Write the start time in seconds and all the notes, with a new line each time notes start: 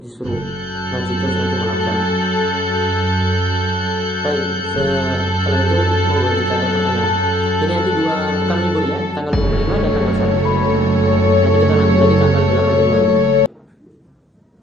0.28 F#1 F#2 A4 F#6 G6
1.99 G#5
4.77 F#1 F#2 A4
7.03 A4 A5
9.33 F#1 F#2 A3 A4 C#5, impact, triangle
10.45 B4 B5